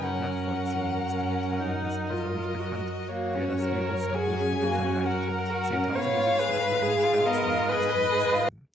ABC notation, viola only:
X:1
M:3/4
L:1/8
Q:1/4=66
K:F#
V:1 name="Viola"
C2 C D E F | F A G F A2 | c _c _A ^A c2 |]